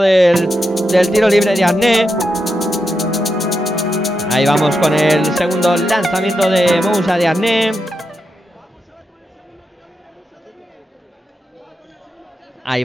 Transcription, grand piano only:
0, 0, Header, 1, 2, 480
1, 0, Start_track
1, 0, Tempo, 526316
1, 331, Time_signature, 4, 2, 24, 8
1, 9636, End_track
2, 0, Start_track
2, 0, Title_t, "Grand piano"
2, 0, Program_c, 0, 0
2, 306, Note_on_c, 0, 55, 75
2, 319, Note_on_c, 0, 60, 66
2, 331, Note_on_c, 0, 64, 67
2, 343, Note_on_c, 0, 65, 67
2, 355, Note_on_c, 0, 69, 80
2, 502, Control_c, 0, 64, 127
2, 1965, Note_off_c, 0, 55, 0
2, 1971, Note_off_c, 0, 60, 0
2, 1977, Note_off_c, 0, 64, 0
2, 1984, Note_off_c, 0, 65, 0
2, 1986, Note_on_c, 0, 54, 59
2, 1990, Note_off_c, 0, 69, 0
2, 1998, Note_on_c, 0, 59, 56
2, 2011, Note_on_c, 0, 63, 57
2, 2022, Control_c, 0, 64, 0
2, 2023, Note_on_c, 0, 64, 55
2, 2036, Note_on_c, 0, 68, 69
2, 2207, Control_c, 0, 64, 127
2, 3882, Note_off_c, 0, 54, 0
2, 3888, Note_off_c, 0, 59, 0
2, 3895, Note_off_c, 0, 63, 0
2, 3901, Note_off_c, 0, 64, 0
2, 3907, Note_off_c, 0, 68, 0
2, 4147, Note_on_c, 0, 54, 74
2, 4160, Note_on_c, 0, 58, 69
2, 4171, Note_on_c, 0, 61, 68
2, 4184, Control_c, 0, 64, 0
2, 4184, Note_on_c, 0, 65, 69
2, 4196, Note_on_c, 0, 68, 79
2, 4336, Control_c, 0, 64, 127
2, 6043, Note_off_c, 0, 54, 0
2, 6049, Note_off_c, 0, 58, 0
2, 6055, Note_off_c, 0, 61, 0
2, 6061, Note_off_c, 0, 65, 0
2, 6067, Note_off_c, 0, 68, 0
2, 6069, Note_on_c, 0, 55, 63
2, 6080, Note_on_c, 0, 60, 60
2, 6093, Note_on_c, 0, 62, 59
2, 6102, Control_c, 0, 64, 0
2, 6105, Note_on_c, 0, 64, 58
2, 6117, Note_on_c, 0, 71, 68
2, 6272, Control_c, 0, 64, 127
2, 7726, Note_off_c, 0, 55, 0
2, 7732, Note_off_c, 0, 60, 0
2, 7738, Note_off_c, 0, 62, 0
2, 7744, Note_off_c, 0, 64, 0
2, 7751, Note_off_c, 0, 71, 0
2, 7759, Note_on_c, 0, 55, 59
2, 7765, Note_on_c, 0, 60, 52
2, 7771, Note_on_c, 0, 62, 53
2, 7777, Note_on_c, 0, 64, 51
2, 7783, Note_on_c, 0, 71, 64
2, 8005, Note_off_c, 0, 55, 0
2, 8008, Note_off_c, 0, 60, 0
2, 8011, Note_off_c, 0, 62, 0
2, 8014, Note_off_c, 0, 64, 0
2, 8017, Note_off_c, 0, 71, 0
2, 8021, Control_c, 0, 64, 0
2, 9636, End_track
0, 0, End_of_file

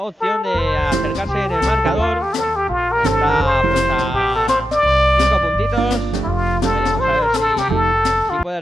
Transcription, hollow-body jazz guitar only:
0, 0, Header, 1, 2, 480
1, 0, Start_track
1, 0, Key_signature, -1, "major"
1, 0, Tempo, 356506
1, 754, Time_signature, 4, 2, 24, 8
1, 11350, End_track
2, 0, Start_track
2, 0, Title_t, "Hollow-body jazz guitar"
2, 0, Program_c, 0, 26
2, 1239, Note_on_c, 0, 53, 46
2, 1251, Note_on_c, 0, 57, 46
2, 1253, Note_on_c, 0, 64, 51
2, 1254, Note_on_c, 0, 67, 53
2, 1510, Note_off_c, 0, 53, 0
2, 1516, Note_off_c, 0, 57, 0
2, 1517, Note_off_c, 0, 64, 0
2, 1518, Note_off_c, 0, 67, 0
2, 2494, Note_on_c, 0, 51, 47
2, 2501, Note_on_c, 0, 61, 50
2, 2501, Note_on_c, 0, 72, 47
2, 2506, Note_on_c, 0, 67, 47
2, 2655, Note_off_c, 0, 51, 0
2, 2658, Note_off_c, 0, 61, 0
2, 2658, Note_off_c, 0, 72, 0
2, 2660, Note_off_c, 0, 67, 0
2, 4106, Note_on_c, 0, 51, 55
2, 4110, Note_on_c, 0, 61, 56
2, 4118, Note_on_c, 0, 67, 50
2, 4122, Note_on_c, 0, 72, 58
2, 4591, Note_off_c, 0, 51, 0
2, 4592, Note_off_c, 0, 61, 0
2, 4596, Note_off_c, 0, 67, 0
2, 4599, Note_off_c, 0, 72, 0
2, 4892, Note_on_c, 0, 57, 50
2, 4897, Note_on_c, 0, 53, 51
2, 4902, Note_on_c, 0, 64, 57
2, 4906, Note_on_c, 0, 67, 51
2, 5516, Note_off_c, 0, 57, 0
2, 5519, Note_off_c, 0, 53, 0
2, 5521, Note_off_c, 0, 64, 0
2, 5523, Note_off_c, 0, 67, 0
2, 7777, Note_on_c, 0, 58, 55
2, 7782, Note_on_c, 0, 62, 60
2, 7782, Note_on_c, 0, 65, 60
2, 8227, Note_off_c, 0, 58, 0
2, 8230, Note_off_c, 0, 62, 0
2, 8230, Note_off_c, 0, 65, 0
2, 8247, Note_on_c, 0, 53, 46
2, 8259, Note_on_c, 0, 57, 49
2, 8263, Note_on_c, 0, 62, 44
2, 8263, Note_on_c, 0, 67, 52
2, 8873, Note_off_c, 0, 53, 0
2, 8880, Note_off_c, 0, 57, 0
2, 8881, Note_off_c, 0, 62, 0
2, 8881, Note_off_c, 0, 67, 0
2, 8919, Note_on_c, 0, 53, 45
2, 8933, Note_on_c, 0, 57, 39
2, 8936, Note_on_c, 0, 67, 48
2, 8940, Note_on_c, 0, 62, 41
2, 9640, Note_off_c, 0, 53, 0
2, 9646, Note_off_c, 0, 57, 0
2, 9648, Note_off_c, 0, 67, 0
2, 9650, Note_off_c, 0, 62, 0
2, 10373, Note_on_c, 0, 53, 45
2, 10388, Note_on_c, 0, 67, 50
2, 10389, Note_on_c, 0, 57, 46
2, 10391, Note_on_c, 0, 63, 45
2, 10637, Note_off_c, 0, 53, 0
2, 10644, Note_off_c, 0, 67, 0
2, 10645, Note_off_c, 0, 57, 0
2, 10645, Note_off_c, 0, 63, 0
2, 11350, End_track
0, 0, End_of_file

